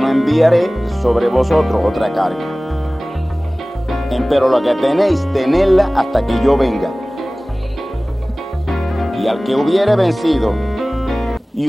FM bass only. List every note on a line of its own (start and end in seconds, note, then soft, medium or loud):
0.31 0.57 A#2 loud
0.76 0.89 A#1 medium
0.91 1.17 C#2 medium
1.36 1.49 D2 medium
1.51 1.90 D#2 loud
1.96 2.02 C#2 soft
2.70 2.96 C#2 medium
3.15 3.28 D#2 medium
3.30 3.56 D#2 medium
3.75 3.88 A1 medium
3.90 4.29 A#1 loud
4.35 4.41 F2 soft
5.10 5.36 F2 medium
5.54 5.67 F1 loud
5.70 5.95 G#1 medium
6.14 6.27 A1 medium
6.29 6.68 A#1 loud
6.75 6.80 G#1 soft
7.49 7.75 G#1 loud
7.93 8.07 A#1 medium
8.08 8.35 A#1 medium
8.53 8.66 D2 medium
8.68 9.07 D#2 loud
9.13 9.19 A#2 soft
9.88 10.14 A#2 loud
10.33 10.46 A#1 loud
10.48 10.74 C2 medium
10.92 11.06 A1 medium
11.07 11.37 A#1 loud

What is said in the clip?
no enviaré sobre vosotros otra carga. Pero lo que tenéis, tenedla hasta que yo venga. Y al que hubiere vencido y